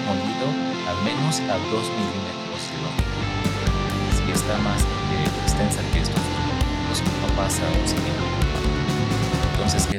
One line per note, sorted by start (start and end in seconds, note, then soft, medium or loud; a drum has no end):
0.00 1.16 F2 medium
0.00 0.28 C3 medium
0.00 0.24 C4 medium
0.00 2.95 F4 medium
0.00 2.96 A4 medium
0.00 0.26 C5 medium
0.00 2.95 C5 medium
0.00 4.76 A5 medium
0.04 0.72 F3 medium
0.04 0.74 A3 medium
0.04 0.74 C4 medium
0.28 0.70 C4 medium
0.28 0.70 C5 medium
0.72 1.16 C3 medium
0.72 0.97 F3 medium
0.72 0.96 A3 medium
0.72 0.94 C4 medium
0.72 1.05 F4 loud
0.72 1.05 F5 medium
0.95 1.17 F3 medium
0.95 1.19 A3 medium
0.95 1.19 C4 medium
1.06 1.17 D4 medium
1.06 1.18 D5 medium
1.17 1.61 F2 loud
1.17 1.62 C3 medium
1.17 1.63 F3 medium
1.17 1.65 A3 loud
1.17 1.50 C4 medium
1.17 1.64 C4 loud
1.17 1.53 C5 loud
1.53 1.63 D#4 medium
1.53 1.64 D#5 loud
1.62 2.08 F2 loud
1.62 2.09 C3 loud
1.62 1.87 F3 loud
1.62 1.87 A3 loud
1.62 1.85 C4 loud
1.62 2.06 F4 medium
1.62 2.06 F5 medium
1.86 2.53 F3 medium
1.86 2.54 A3 medium
1.86 2.55 C4 medium
2.53 2.97 C3 medium
2.53 2.78 F3 medium
2.53 2.77 A3 medium
2.53 2.75 C4 medium
2.76 2.99 F3 medium
2.76 3.01 A3 medium
2.76 2.98 C4 medium
2.99 3.17 G1 loud
2.99 3.68 G2 loud
2.99 3.43 D3 loud
2.99 3.23 G3 loud
2.99 6.58 A#3 medium
2.99 3.22 A#3 loud
2.99 3.21 D4 loud
2.99 6.58 G4 medium
2.99 3.20 A#4 medium
2.99 6.58 D5 medium
2.99 3.21 A#5 loud
2.99 kick loud
2.99 crash medium
3.21 3.40 G1 loud
3.21 3.44 G3 medium
3.21 3.45 A#3 medium
3.21 3.46 D4 medium
3.21 3.64 A4 medium
3.21 3.68 A5 loud
3.44 3.63 G1 medium
3.44 4.78 G2 loud
3.44 3.67 D3 medium
3.44 3.68 G3 medium
3.44 3.67 A#3 medium
3.44 3.66 D4 medium
3.44 snare loud
3.44 crash medium
3.66 3.85 G1 medium
3.66 4.13 G2 medium
3.66 3.88 D3 medium
3.66 3.89 G3 medium
3.66 3.90 A#3 loud
3.66 3.90 D4 loud
3.66 3.88 G4 medium
3.66 3.86 G5 medium
3.66 kick medium
3.66 snare soft
3.87 4.08 G1 medium
3.87 4.12 D3 medium
3.87 4.11 G3 medium
3.87 4.11 A#3 medium
3.87 4.10 D4 medium
3.87 4.11 G4 medium
3.87 4.09 G5 loud
3.87 crash medium
4.09 4.30 G1 medium
4.09 4.33 D3 medium
4.09 4.34 G3 medium
4.09 4.34 A#3 medium
4.09 4.35 D4 loud
4.09 4.33 A4 medium
4.09 4.32 A5 loud
4.09 kick loud
4.14 4.58 G2 medium
4.32 4.53 G1 medium
4.32 4.79 D3 medium
4.32 4.59 G3 medium
4.32 4.58 A#3 medium
4.32 4.56 G4 medium
4.32 4.55 G5 loud
4.32 snare loud
4.32 crash medium
4.37 4.56 D4 medium
4.56 4.76 G1 medium
4.56 4.79 A#3 medium
4.56 4.80 D4 medium
4.56 4.79 F4 medium
4.56 4.78 F5 medium
4.60 4.79 G3 medium
4.79 4.98 G1 loud
4.79 5.25 G2 loud
4.79 5.23 D3 loud
4.79 5.03 G3 loud
4.79 5.02 A#3 loud
4.79 5.01 D4 loud
4.79 5.67 G4 medium
4.79 5.66 G5 medium
4.79 6.58 A#5 medium
4.79 kick loud
4.79 crash medium
5.02 5.21 G1 medium
5.02 5.24 G3 medium
5.02 5.25 A#3 medium
5.02 5.26 D4 medium
5.25 5.43 G1 medium
5.25 5.70 G2 loud
5.25 5.47 D3 medium
5.25 5.47 G3 medium
5.25 5.47 A#3 medium
5.25 5.45 D4 medium
5.25 snare loud
5.25 crash medium
5.47 5.66 D2 medium
5.47 5.94 G2 medium
5.47 5.68 D3 medium
5.47 5.69 G3 medium
5.47 5.70 A#3 medium
5.47 5.70 D4 medium
5.47 kick medium
5.69 5.88 G1 loud
5.69 5.94 D3 medium
5.69 5.93 G3 medium
5.69 5.92 A#3 medium
5.69 5.92 D4 medium
5.69 crash medium
5.93 6.11 G1 medium
5.93 6.39 G2 medium
5.93 6.14 D3 medium
5.93 6.15 G3 medium
5.93 6.15 A#3 medium
5.93 6.16 D4 loud
5.93 kick loud
6.15 6.33 F1 loud
6.15 6.59 D3 medium
6.15 6.39 G3 medium
6.15 6.37 A#3 medium
6.15 6.48 D4 medium
6.15 6.36 D4 medium
6.15 6.50 D5 medium
6.15 snare loud
6.15 crash medium
6.37 6.56 E1 medium
6.37 6.60 G3 medium
6.37 6.60 A#3 medium
6.37 6.59 D4 medium
6.50 6.60 C4 medium
6.50 6.61 C5 medium
6.60 6.79 F1 loud
6.60 7.06 F2 loud
6.60 7.05 C3 loud
6.60 6.84 F3 loud
6.60 6.84 A3 loud
6.60 6.82 C4 loud
6.60 6.93 D4 medium
6.60 8.40 F4 medium
6.60 9.92 A4 medium
6.60 8.39 C5 medium
6.60 6.96 D5 medium
6.60 9.92 A5 medium
6.60 kick loud
6.60 crash medium
6.83 7.01 F1 medium
6.83 7.05 F3 medium
6.83 7.07 A3 medium
6.83 7.07 C4 medium
6.97 7.06 D#4 medium
6.97 7.08 D#5 medium
7.05 7.24 F1 medium
7.05 7.51 F2 loud
7.05 7.29 C3 medium
7.05 7.29 F3 medium
7.05 7.29 A3 medium
7.05 7.27 C4 medium
7.05 7.49 D4 medium
7.05 7.52 D5 medium
7.05 snare loud
7.05 crash medium
7.29 7.47 F1 loud
7.29 7.75 F2 medium
7.29 7.50 C3 medium
7.29 7.51 F3 medium
7.29 7.53 A3 loud
7.29 7.53 C4 loud
7.29 kick medium
7.51 7.69 F1 medium
7.51 7.75 C3 medium
7.51 7.74 F3 medium
7.51 7.75 A3 medium
7.51 7.73 C4 loud
7.51 8.16 D#4 medium
7.51 8.16 D#5 loud
7.51 crash medium
7.74 7.92 F1 medium
7.74 8.20 F2 medium
7.74 7.96 C3 medium
7.74 7.96 F3 medium
7.74 7.98 A3 medium
7.74 7.98 C4 medium
7.74 kick medium
7.87 snare soft
7.96 8.14 F1 medium
7.96 8.40 C3 medium
7.96 8.20 F3 medium
7.96 8.20 A3 medium
7.96 8.18 C4 medium
7.96 snare loud
7.96 crash medium
8.18 8.42 F1 medium
8.18 8.41 F3 medium
8.18 8.43 A3 medium
8.18 8.40 C4 medium
8.18 8.40 F4 medium
8.18 8.42 F5 loud
8.41 8.59 D2 loud
8.41 8.85 D3 loud
8.41 8.64 F#3 medium
8.41 8.64 A3 loud
8.41 8.62 D4 loud
8.41 9.92 F#4 medium
8.41 9.92 D5 medium
8.41 9.92 F#5 loud
8.41 kick loud
8.41 high tom medium
8.54 snare medium
8.64 8.82 D2 medium
8.64 8.86 F#3 medium
8.64 8.86 A3 medium
8.64 8.87 D4 medium
8.64 kick medium
8.76 high tom medium
8.86 9.05 D2 medium
8.86 9.09 D3 medium
8.86 9.08 F#3 medium
8.86 9.08 A3 medium
8.86 9.07 D4 medium
8.86 snare medium
8.99 mid tom medium
9.08 9.27 A1 medium
9.08 9.29 D3 medium
9.08 9.30 F#3 medium
9.08 9.31 A3 medium
9.08 9.32 D4 medium
9.08 snare medium
9.22 snare medium
9.30 9.50 D2 medium
9.30 9.54 D3 medium
9.30 9.53 F#3 medium
9.30 9.52 A3 medium
9.30 9.51 D4 medium
9.30 snare loud
9.43 kick medium
9.53 9.72 D2 medium
9.53 9.74 D3 medium
9.53 9.75 F#3 medium
9.53 9.75 A3 medium
9.53 9.76 D4 medium
9.53 kick medium
9.66 mid tom medium
9.75 9.92 C2 medium
9.75 9.92 D3 medium
9.75 9.92 F#3 medium
9.75 9.92 A3 medium
9.75 9.92 D4 medium
9.75 snare loud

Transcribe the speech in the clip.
molido al menos a 2 milímetros de longitud. Si está más eh, extensa que estos 2 milímetros, no pasa a un siguiente estómago. Entonces, ¿qué